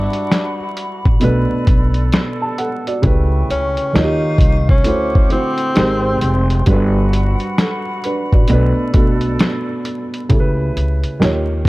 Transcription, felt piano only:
0.00 0.55 G3 medium
0.00 0.55 D4 medium
0.00 0.56 F#4 medium
0.00 0.57 A4 medium
0.00 0.57 B4 medium
1.20 1.53 B2 medium
1.20 1.54 A3 medium
1.20 1.54 D4 medium
1.20 1.55 F#4 medium
1.20 1.55 B4 loud
2.42 2.57 A5 medium
2.59 2.86 A4 medium
2.59 2.86 F#5 medium
2.88 3.31 F#4 medium
2.88 3.30 D5 medium
3.02 3.94 C#3 medium
3.02 3.94 A3 medium
3.02 3.95 E4 medium
3.02 3.95 G4 medium
3.06 3.96 B4 loud
3.93 4.71 D#3 medium
3.93 4.72 A#3 medium
3.93 4.72 F4 medium
3.93 4.03 F#4 medium
3.97 4.73 C#5 medium
4.03 4.76 G4 medium
4.84 5.17 D3 medium
4.84 5.18 A3 medium
4.84 5.18 E4 medium
4.84 5.19 F#4 medium
4.84 5.19 C5 medium
5.30 5.76 D3 medium
5.30 5.76 A3 medium
5.30 5.77 E4 medium
5.30 5.77 F#4 medium
5.34 5.77 C5 medium
5.75 6.53 G#3 medium
5.75 6.53 D#4 medium
5.75 6.54 G4 medium
5.75 6.55 A#4 medium
5.79 6.55 C5 medium
6.66 7.83 G3 medium
6.66 7.58 D4 medium
6.66 7.58 F#4 medium
6.66 7.58 A4 medium
6.66 7.59 B4 loud
7.59 8.02 A4 medium
8.05 8.32 D4 medium
8.05 8.31 B4 medium
8.33 8.50 F#4 medium
8.33 8.76 D5 medium
8.48 8.81 B2 medium
8.48 8.81 A3 medium
8.48 8.82 D4 medium
8.48 8.83 F#4 medium
8.52 8.83 B4 medium
8.93 9.79 B2 medium
8.93 9.79 A3 medium
8.93 9.80 D4 medium
8.93 9.80 F#4 medium
8.97 9.81 A4 medium
10.29 11.21 C#3 medium
10.29 11.21 A3 medium
10.29 11.22 E4 medium
10.29 11.21 G4 medium
10.33 10.40 A4 medium
10.40 11.26 B4 loud
11.20 11.68 D#3 medium
11.20 11.68 A#3 medium
11.20 11.68 F4 medium
11.20 11.68 G4 medium
11.24 11.68 C#5 loud

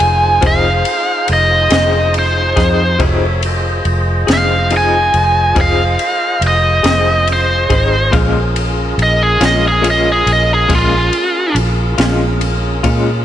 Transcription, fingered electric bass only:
0.01 0.40 F1 medium
0.43 0.82 F1 medium
1.29 1.68 F1 medium
1.71 2.53 F1 medium
2.57 2.96 F2 medium
3.00 3.81 F1 medium
3.85 4.24 F1 medium
4.29 5.10 F1 medium
5.14 5.53 F1 medium
5.57 5.96 F1 medium
6.41 6.81 F1 medium
6.84 7.66 F1 medium
7.70 8.10 G#1 medium
8.13 8.95 A#1 medium
8.98 9.37 A#1 medium
9.41 10.22 A#1 medium
10.27 10.66 A#1 medium
10.70 11.09 A#1 medium
11.55 11.94 A#1 medium
11.99 12.80 A#1 medium
12.84 13.23 A#2 loud

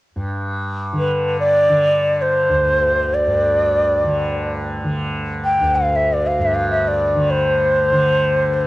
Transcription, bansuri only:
0.99 1.39 B4 medium
1.40 2.23 D5 medium
2.22 3.15 C5 medium
3.14 4.53 D5 medium
5.45 5.77 G5 medium
5.75 5.97 F5 medium
5.96 6.15 E5 medium
6.13 6.28 D5 medium
6.27 6.43 F5 medium
6.42 6.56 E5 medium
6.55 6.70 F5 medium
6.71 6.89 E5 medium
6.88 7.32 D5 medium
7.30 8.54 C5 medium
8.54 8.66 C5 medium

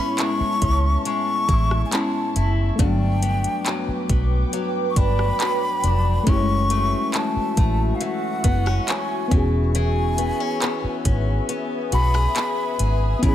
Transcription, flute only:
0.00 0.21 B5 loud
0.19 1.05 C#6 loud
1.06 1.82 C#6 loud
1.86 1.95 G#5 medium
1.93 2.53 A5 loud
2.80 4.06 G5 loud
4.90 4.99 C#6 medium
4.98 6.30 B5 loud
6.29 7.18 C#6 loud
7.16 7.97 A5 loud
7.95 8.05 F5 medium
8.03 8.92 F#5 loud
8.91 9.49 G#5 medium
9.77 11.02 G#5 loud
11.94 13.20 B5 loud
13.25 13.35 B5 loud

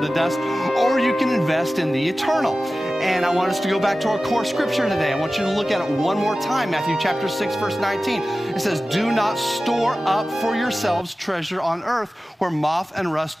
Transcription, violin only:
0.07 1.78 D#4 loud
2.17 2.37 G#5 loud
2.36 2.71 G5 loud
2.71 3.10 D#5 loud
3.08 3.45 F5 loud
3.46 3.81 G5 loud
3.82 3.89 F5 loud
4.00 4.19 D5 loud
4.17 4.53 D#5 loud
4.53 4.61 D5 loud
4.61 4.69 C5 medium
4.68 4.91 D5 loud
4.90 5.08 G5 loud
5.09 5.25 D#5 loud
5.26 5.61 F5 loud
5.63 5.97 D#5 loud
5.98 6.05 G5 loud
6.18 6.37 G#5 loud
6.35 6.53 A#5 loud
6.55 6.62 C6 loud
6.72 7.10 A#5 loud
7.08 7.28 G5 loud
7.26 7.42 A#5 loud
7.43 7.81 G#5 loud
7.80 8.17 A#5 loud
8.15 8.36 G#5 loud
8.34 8.51 F5 medium
8.52 8.59 G5 loud
8.71 8.78 D#5 medium
8.87 9.05 F5 loud
9.06 9.23 G#5 loud
9.24 9.61 A#5 loud
9.60 9.79 G#5 loud
9.78 9.97 F5 loud
9.95 10.30 G5 loud
10.31 10.50 G#5 loud
10.49 10.67 G5 loud
10.66 10.86 F5 loud
10.85 11.01 D#5 medium

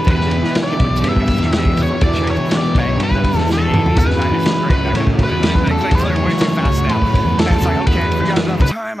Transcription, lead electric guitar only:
0.11 0.54 B4 medium
0.63 1.05 D5 medium
1.09 1.52 E5 medium
1.58 1.81 E5 loud
1.83 2.03 C#5 medium
2.04 2.28 D5 loud
2.30 2.53 C#5 medium
2.57 2.79 D5 medium
2.79 3.00 C#5 medium
3.03 3.47 B4 medium
3.53 3.99 A4 medium
3.99 4.69 B4 medium
4.70 4.93 B4 medium
4.97 5.03 C#5 medium
5.23 5.66 B4 medium
5.71 5.94 A4 medium
5.95 6.94 C#5 loud
6.94 7.43 B4 loud
7.40 7.87 A4 medium
7.87 8.32 B4 medium
8.62 8.72 B4 medium

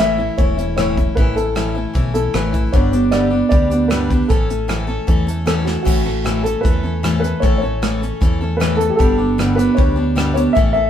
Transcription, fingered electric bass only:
0.00 0.29 A1 medium
0.39 1.07 E1 medium
1.17 1.85 A1 medium
1.96 2.29 B1 medium
2.34 2.67 A1 medium
2.74 3.42 G1 medium
3.52 4.20 D2 medium
4.30 4.98 A1 medium
5.08 5.76 E2 medium
5.86 6.54 A1 medium
6.65 7.33 E2 medium
7.43 8.11 A1 medium
8.21 8.89 E2 medium
9.00 9.68 G1 medium
9.78 10.46 D2 medium
10.57 10.90 A1 medium

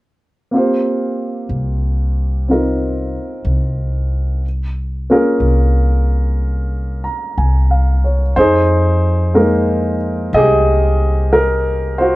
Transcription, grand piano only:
0.51 4.43 A#3 soft
0.51 2.47 C4 soft
0.51 2.49 F4 soft
0.55 4.45 G4 soft
0.55 4.45 C5 soft
2.48 4.43 C4 soft
2.48 4.44 D#4 soft
2.48 4.44 F4 soft
2.48 4.45 A#4 soft
5.10 8.36 A#3 soft
5.10 8.36 C#4 soft
5.10 8.36 F4 soft
5.10 8.36 G#4 soft
5.10 8.37 A#4 medium
7.04 7.55 A#5 soft
7.38 8.00 G#5 soft
7.71 8.21 F5 soft
8.04 8.55 C#5 soft
8.36 9.33 D#4 medium
8.36 10.29 G#4 medium
8.36 9.97 C5 medium
9.34 12.15 G#3 soft
9.34 12.15 A#3 soft
9.34 12.15 D#4 soft
9.34 11.31 A#4 medium
10.34 12.15 G4 medium
10.34 12.15 G#4 medium
10.34 11.34 D#5 medium
11.33 11.99 A#4 medium
11.98 12.15 F4 soft
11.98 12.15 F#4 soft
11.98 12.15 C5 medium

